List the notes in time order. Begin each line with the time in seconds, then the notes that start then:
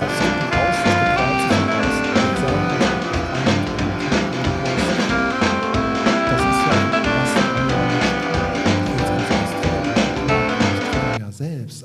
Already playing: G2 D3
0.08 F3 B3 D4 F4 G4, muted upright bass stroke, snare, ride
0.18 C2 G2 D3 E3 F3 B3 F4 G4, snare, ride
0.40 G2 E3 F3 B3 F4 G4, ride
0.51 E2 G2 E3 F3 B3 F4, kick, snare, ride
0.72 F3 B3 F4 G4, muted upright bass stroke, snare, ride
0.84 G2 D3 F3 B3 F4 G4, snare, ride
1.05 G2 D3 F3 B3 F4 G4, kick, ride
1.16 C2 C3 G3 A#3 E4 G4, kick, ride
1.37 A#3 E4 G4, muted upright bass stroke, ride
1.49 G2 C3 G3 A3 A#3 E4 G4, snare, ride
1.68 C3 A3 E4, snare, ride
1.80 A#2 C3 G3 A3 A#3 D4 E4, kick, snare, ride
1.84 G4
2.03 A#3 E4 G4, ride
2.13 F1 C3 G3 A#3 C4 E4 G4, snare, ride
2.34 C3 G3 B3 E4 G4, kick, ride
2.38 A#3
2.48 G1 G2 D3 F3 B3 F4 G4, kick, ride
2.68 F3 B3 F4 G4, muted upright bass stroke, ride
2.81 C2 G2 D3 E3 F3 B3 F4 G4, snare, ride
3.01 G2 E3 F3 B3 F4 G4, snare, ride
3.13 E2 G2 E3 F3 B3 F4 G4, kick, ride
3.34 F3 B3 F4 G4, muted upright bass stroke, snare, ride
3.45 G2 D3 F3 B3 F4 G4, snare, ride
3.66 G2 D3 F3 B3 F4 G4, kick, ride
3.77 G1 G2 D3 F3 B3 F4 G4, kick, ride
3.98 F3 B3 F4 G4, muted upright bass stroke, snare, ride
4.10 D2 G2 D3 E3 F3 B3 F4 G4, snare, ride
4.32 G2 E3 F3 B3 F4 G4, muted upright bass stroke, snare, ride
4.44 F2 G2 E3 F3 B3 F4 G4, kick, snare, ride
4.64 F3 B3 F4 G4, snare, ride
4.76 D2 G2 D3 F3 B3 F4 G4, snare
4.88 snare
4.97 G2 D3 F3 B3 F4 G4, muted upright bass stroke, snare
5.08 C2 C3 G3 A#3 E4 G4, kick, ride
5.29 A#3 C4 E4 G4, muted upright bass stroke, ride
5.41 F2 C3 G3 A3 A#3 E4 G4, snare, ride
5.61 C3 A3 A#3 E4 G4, ride
5.73 A2 C3 G3 A3 A#3 E4 G4, kick, ride
5.94 A#3 E4 G4, snare, ride
6.06 C3 G3 A#3 E4 G4, snare, ride
6.26 C3 G3 A#3 E4 G4, muted upright bass stroke, kick, ride
6.37 C2 C3 G3 A#3 E4 G4, kick, ride
6.58 A#3 E4 G4, muted upright bass stroke, snare, ride
6.70 G2 C3 G3 A3 A#3 E4 G4, snare, ride
6.90 C3 A3 A#3 E4 G4, muted upright bass stroke, snare, ride
7.03 A#2 C3 G3 A3 A#3 D4 E4 G4, kick, snare, ride
7.23 A#3 E4 G4, muted upright bass stroke, snare, ride
7.35 A1 C3 G3 A#3 C4 E4 G4, snare, ride
7.55 C3 G3 A#3 E4 G4, muted upright bass stroke, kick, ride
7.68 G1 G2 D3 F3 B3 D4 G4 B4 D5 G5, kick, ride
7.88 F3 D4 G4 B4 D5 G5, snare, ride
8.00 C2 G2 D3 E3 F3 B3 D4 G4 B4 D5 G5, snare, ride
8.20 G2 E3 F3 B3 D4 G4 B4 D5 E5, ride
8.32 E2 G2 E3 F3 B3 D4 G4 B4 D5 G5, kick, snare, ride
8.53 F3 B3 D4 G4 B4 D5 G5, snare, ride
8.65 G2 D3 F3 B3 D4 G4 B4 D5 G5, snare, ride
8.86 G2 D3 F3 B3 D4 G4 B4 D5 G5, kick, ride
8.97 G1 G2 D3 F3 B3 D4 G4 B4 D5 G5, kick, ride
9.18 F3 B3 D4 G4 B4 D5 G5, muted upright bass stroke, snare, ride
9.30 D2 G2 D3 E3 F3 B3 D4 G4 B4 D5 G5, snare, ride
9.50 G2 E3 F3 B3 D4 G4 B4 D5 G5, muted upright bass stroke, ride
9.61 F2 G2 E3 F3 B3 D4 G4 B4 D5 G5, kick, snare, ride
9.83 F3 B3 D4 G4 B4 D5 F5, ride
9.94 C2 G2 D3 F3 B3 D4 G4 B4 D5 G5, snare, ride
10.15 G2 D3 F3 B3 D4 G4 B4 D5 A5, muted upright bass stroke, kick, ride
10.27 D2 D3 F#3 A3 C4 D4 A4 D5 F#5, kick, ride
10.48 B3 C4 D4 A4 F#5, muted upright bass stroke, ride
10.59 G2 D3 F#3 B3 C4 D4 A4 D5, snare, ride
10.80 D3 B3 C4 D4 A4 D5 F#5, snare, ride
10.92 B2 D3 F#3 A3 B3 C4 D4 A4 D5 F#5, kick, ride
11.13 A4 D5 E5, muted upright bass stroke, ride